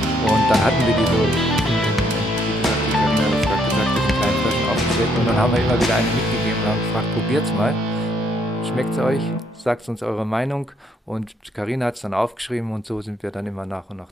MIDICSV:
0, 0, Header, 1, 6, 480
1, 0, Start_track
1, 0, Key_signature, 0, "minor"
1, 0, Tempo, 527704
1, 1456, Time_signature, 4, 2, 24, 8
1, 9967, End_track
2, 0, Start_track
2, 0, Title_t, "Lead electric guitar"
2, 0, Program_c, 0, 29
2, 248, Note_on_c, 0, 81, 89
2, 486, Note_off_c, 0, 81, 0
2, 520, Note_on_c, 0, 79, 84
2, 626, Note_off_c, 0, 79, 0
2, 626, Note_on_c, 0, 76, 79
2, 743, Note_off_c, 0, 76, 0
2, 743, Note_on_c, 0, 75, 77
2, 857, Note_off_c, 0, 75, 0
2, 890, Note_on_c, 0, 74, 79
2, 991, Note_off_c, 0, 74, 0
2, 1026, Note_on_c, 0, 69, 85
2, 1128, Note_off_c, 0, 69, 0
2, 1128, Note_on_c, 0, 67, 78
2, 1244, Note_off_c, 0, 67, 0
2, 1244, Note_on_c, 0, 64, 77
2, 1369, Note_off_c, 0, 64, 0
2, 1369, Note_on_c, 0, 62, 77
2, 1470, Note_off_c, 0, 62, 0
2, 1507, Note_on_c, 0, 64, 86
2, 1714, Note_off_c, 0, 64, 0
2, 2679, Note_on_c, 0, 81, 85
2, 2783, Note_off_c, 0, 81, 0
2, 2790, Note_on_c, 0, 74, 77
2, 2898, Note_off_c, 0, 74, 0
2, 2908, Note_on_c, 0, 72, 72
2, 3017, Note_off_c, 0, 72, 0
2, 3026, Note_on_c, 0, 74, 70
2, 3136, Note_off_c, 0, 74, 0
2, 3153, Note_on_c, 0, 81, 85
2, 3259, Note_off_c, 0, 81, 0
2, 3263, Note_on_c, 0, 74, 85
2, 3384, Note_off_c, 0, 74, 0
2, 3384, Note_on_c, 0, 72, 92
2, 3513, Note_off_c, 0, 72, 0
2, 3513, Note_on_c, 0, 74, 75
2, 3605, Note_off_c, 0, 74, 0
2, 3609, Note_on_c, 0, 72, 89
2, 4309, Note_off_c, 0, 72, 0
2, 9967, End_track
3, 0, Start_track
3, 0, Title_t, "Distorted electric guitar"
3, 0, Program_c, 1, 30
3, 0, Note_on_c, 1, 48, 75
3, 0, Note_on_c, 1, 55, 78
3, 0, Note_on_c, 1, 60, 88
3, 235, Note_off_c, 1, 48, 0
3, 236, Note_off_c, 1, 60, 0
3, 247, Note_on_c, 1, 60, 74
3, 248, Note_off_c, 1, 55, 0
3, 269, Note_on_c, 1, 55, 64
3, 284, Note_on_c, 1, 48, 67
3, 478, Note_off_c, 1, 60, 0
3, 489, Note_off_c, 1, 55, 0
3, 497, Note_off_c, 1, 48, 0
3, 4075, Note_on_c, 1, 60, 70
3, 4090, Note_on_c, 1, 55, 57
3, 4108, Note_on_c, 1, 48, 52
3, 4310, Note_off_c, 1, 60, 0
3, 4317, Note_off_c, 1, 55, 0
3, 4321, Note_off_c, 1, 48, 0
3, 9967, End_track
4, 0, Start_track
4, 0, Title_t, "Distorted electric guitar"
4, 0, Program_c, 2, 30
4, 11, Note_on_c, 2, 48, 76
4, 30, Note_on_c, 2, 55, 70
4, 40, Note_on_c, 2, 60, 73
4, 480, Note_off_c, 2, 48, 0
4, 481, Note_on_c, 2, 40, 84
4, 490, Note_off_c, 2, 55, 0
4, 494, Note_off_c, 2, 60, 0
4, 505, Note_on_c, 2, 47, 86
4, 512, Note_on_c, 2, 52, 81
4, 1192, Note_off_c, 2, 52, 0
4, 1193, Note_off_c, 2, 40, 0
4, 1202, Note_on_c, 2, 52, 72
4, 1205, Note_off_c, 2, 47, 0
4, 1216, Note_on_c, 2, 47, 70
4, 1230, Note_on_c, 2, 40, 63
4, 1433, Note_off_c, 2, 47, 0
4, 1435, Note_off_c, 2, 52, 0
4, 1437, Note_on_c, 2, 45, 77
4, 1448, Note_off_c, 2, 40, 0
4, 1459, Note_on_c, 2, 52, 83
4, 1469, Note_on_c, 2, 57, 95
4, 2144, Note_off_c, 2, 57, 0
4, 2150, Note_off_c, 2, 45, 0
4, 2155, Note_on_c, 2, 57, 80
4, 2162, Note_off_c, 2, 52, 0
4, 2172, Note_on_c, 2, 52, 67
4, 2190, Note_on_c, 2, 45, 60
4, 2390, Note_off_c, 2, 57, 0
4, 2399, Note_off_c, 2, 52, 0
4, 2407, Note_off_c, 2, 45, 0
4, 2417, Note_on_c, 2, 50, 80
4, 2431, Note_on_c, 2, 57, 82
4, 2443, Note_on_c, 2, 62, 88
4, 3118, Note_off_c, 2, 50, 0
4, 3122, Note_on_c, 2, 48, 80
4, 3127, Note_off_c, 2, 57, 0
4, 3133, Note_off_c, 2, 62, 0
4, 3138, Note_on_c, 2, 55, 79
4, 3145, Note_on_c, 2, 60, 72
4, 3830, Note_off_c, 2, 48, 0
4, 3841, Note_off_c, 2, 55, 0
4, 3841, Note_on_c, 2, 48, 66
4, 3845, Note_off_c, 2, 60, 0
4, 3856, Note_on_c, 2, 55, 65
4, 3870, Note_on_c, 2, 60, 72
4, 4312, Note_off_c, 2, 48, 0
4, 4319, Note_on_c, 2, 40, 69
4, 4320, Note_off_c, 2, 55, 0
4, 4327, Note_off_c, 2, 60, 0
4, 4336, Note_on_c, 2, 47, 81
4, 4350, Note_on_c, 2, 52, 78
4, 5032, Note_off_c, 2, 40, 0
4, 5035, Note_off_c, 2, 52, 0
4, 5040, Note_off_c, 2, 47, 0
4, 5045, Note_on_c, 2, 52, 75
4, 5057, Note_on_c, 2, 47, 63
4, 5073, Note_on_c, 2, 40, 51
4, 5275, Note_off_c, 2, 52, 0
4, 5281, Note_off_c, 2, 47, 0
4, 5289, Note_off_c, 2, 40, 0
4, 5291, Note_on_c, 2, 45, 68
4, 5309, Note_on_c, 2, 52, 79
4, 5320, Note_on_c, 2, 57, 85
4, 8494, Note_off_c, 2, 45, 0
4, 8512, Note_off_c, 2, 52, 0
4, 8523, Note_off_c, 2, 57, 0
4, 9967, End_track
5, 0, Start_track
5, 0, Title_t, "Picked electric bass"
5, 0, Program_c, 3, 34
5, 31, Note_on_c, 3, 39, 83
5, 473, Note_off_c, 3, 39, 0
5, 501, Note_on_c, 3, 28, 95
5, 724, Note_off_c, 3, 28, 0
5, 746, Note_on_c, 3, 28, 78
5, 966, Note_off_c, 3, 28, 0
5, 980, Note_on_c, 3, 28, 79
5, 1427, Note_off_c, 3, 28, 0
5, 1443, Note_on_c, 3, 33, 95
5, 1673, Note_off_c, 3, 33, 0
5, 1697, Note_on_c, 3, 33, 80
5, 1921, Note_off_c, 3, 33, 0
5, 1947, Note_on_c, 3, 33, 82
5, 2389, Note_off_c, 3, 33, 0
5, 2422, Note_on_c, 3, 38, 87
5, 2642, Note_off_c, 3, 38, 0
5, 2658, Note_on_c, 3, 38, 72
5, 2880, Note_off_c, 3, 38, 0
5, 2898, Note_on_c, 3, 38, 70
5, 3130, Note_on_c, 3, 36, 75
5, 3144, Note_off_c, 3, 38, 0
5, 3356, Note_off_c, 3, 36, 0
5, 3386, Note_on_c, 3, 36, 84
5, 3604, Note_off_c, 3, 36, 0
5, 3620, Note_on_c, 3, 36, 84
5, 3841, Note_off_c, 3, 36, 0
5, 3862, Note_on_c, 3, 39, 75
5, 4307, Note_off_c, 3, 39, 0
5, 4356, Note_on_c, 3, 28, 82
5, 4570, Note_off_c, 3, 28, 0
5, 4581, Note_on_c, 3, 28, 65
5, 4802, Note_off_c, 3, 28, 0
5, 4810, Note_on_c, 3, 32, 67
5, 5261, Note_off_c, 3, 32, 0
5, 5288, Note_on_c, 3, 33, 80
5, 8455, Note_off_c, 3, 33, 0
5, 9967, End_track
6, 0, Start_track
6, 0, Title_t, "Drums"
6, 27, Note_on_c, 9, 51, 77
6, 118, Note_off_c, 9, 51, 0
6, 261, Note_on_c, 9, 51, 62
6, 352, Note_off_c, 9, 51, 0
6, 491, Note_on_c, 9, 51, 84
6, 496, Note_on_c, 9, 38, 109
6, 582, Note_off_c, 9, 51, 0
6, 587, Note_off_c, 9, 38, 0
6, 728, Note_on_c, 9, 51, 54
6, 819, Note_off_c, 9, 51, 0
6, 968, Note_on_c, 9, 51, 66
6, 1059, Note_off_c, 9, 51, 0
6, 1207, Note_on_c, 9, 51, 55
6, 1298, Note_off_c, 9, 51, 0
6, 1436, Note_on_c, 9, 51, 76
6, 1444, Note_on_c, 9, 36, 103
6, 1527, Note_off_c, 9, 51, 0
6, 1535, Note_off_c, 9, 36, 0
6, 1673, Note_on_c, 9, 51, 49
6, 1764, Note_off_c, 9, 51, 0
6, 1805, Note_on_c, 9, 36, 73
6, 1896, Note_off_c, 9, 36, 0
6, 1915, Note_on_c, 9, 51, 75
6, 2006, Note_off_c, 9, 51, 0
6, 2162, Note_on_c, 9, 51, 51
6, 2253, Note_off_c, 9, 51, 0
6, 2400, Note_on_c, 9, 51, 66
6, 2405, Note_on_c, 9, 38, 97
6, 2491, Note_off_c, 9, 51, 0
6, 2496, Note_off_c, 9, 38, 0
6, 2646, Note_on_c, 9, 51, 49
6, 2737, Note_off_c, 9, 51, 0
6, 2881, Note_on_c, 9, 51, 66
6, 2972, Note_off_c, 9, 51, 0
6, 3121, Note_on_c, 9, 51, 52
6, 3123, Note_on_c, 9, 36, 86
6, 3212, Note_off_c, 9, 51, 0
6, 3214, Note_off_c, 9, 36, 0
6, 3366, Note_on_c, 9, 51, 74
6, 3457, Note_off_c, 9, 51, 0
6, 3604, Note_on_c, 9, 51, 50
6, 3695, Note_off_c, 9, 51, 0
6, 3724, Note_on_c, 9, 36, 63
6, 3815, Note_off_c, 9, 36, 0
6, 3846, Note_on_c, 9, 51, 76
6, 3936, Note_off_c, 9, 51, 0
6, 4102, Note_on_c, 9, 51, 55
6, 4193, Note_off_c, 9, 51, 0
6, 4340, Note_on_c, 9, 38, 52
6, 4431, Note_off_c, 9, 38, 0
6, 4459, Note_on_c, 9, 38, 49
6, 4550, Note_off_c, 9, 38, 0
6, 4694, Note_on_c, 9, 48, 63
6, 4785, Note_off_c, 9, 48, 0
6, 4811, Note_on_c, 9, 47, 62
6, 4901, Note_off_c, 9, 47, 0
6, 5059, Note_on_c, 9, 43, 74
6, 5150, Note_off_c, 9, 43, 0
6, 5180, Note_on_c, 9, 43, 63
6, 5271, Note_off_c, 9, 43, 0
6, 5294, Note_on_c, 9, 46, 72
6, 5298, Note_on_c, 9, 38, 89
6, 5385, Note_off_c, 9, 46, 0
6, 5389, Note_off_c, 9, 38, 0
6, 9967, End_track
0, 0, End_of_file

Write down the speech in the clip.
Und dann hatten wir die so, in, in, in wie gesagt, wie Karina das gerade gesagt hat, in kleinen Flaschen aufgestellt. Und dann haben wir immer wieder eine mitgegeben und haben gefragt, probiert's mal. Schmeckt's euch? Sagt uns eure Meinung. Und Karina hat es dann aufgeschrieben und so sind wir dann immer nach und nach